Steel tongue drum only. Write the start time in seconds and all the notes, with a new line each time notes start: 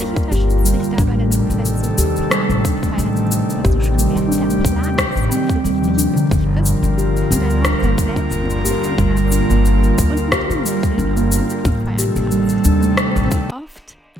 0.32 G4
0.65 G3
0.98 D4
1.16 A3
1.98 G4
2.32 G3
2.65 D4
2.83 A3
3.64 G4
3.98 G3
4.31 D4
4.50 A3
5.32 C4
5.65 G3
5.83 F3
5.98 D4
6.16 D3
6.98 G4
7.31 G3
7.65 D4
7.83 A#3
8.65 G4
8.98 G3
9.32 D4
9.50 A#3
10.32 G4
10.65 G3
10.99 D4
11.17 A#3
11.99 G4
12.32 G3
12.65 D4
12.83 A3